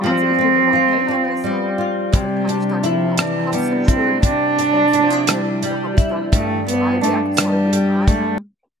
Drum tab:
HH |------|xxxxxx|xxxxxx|xxxxxx|
SD |------|---r--|---r--|---r--|
BD |------|o----o|o----o|o----o|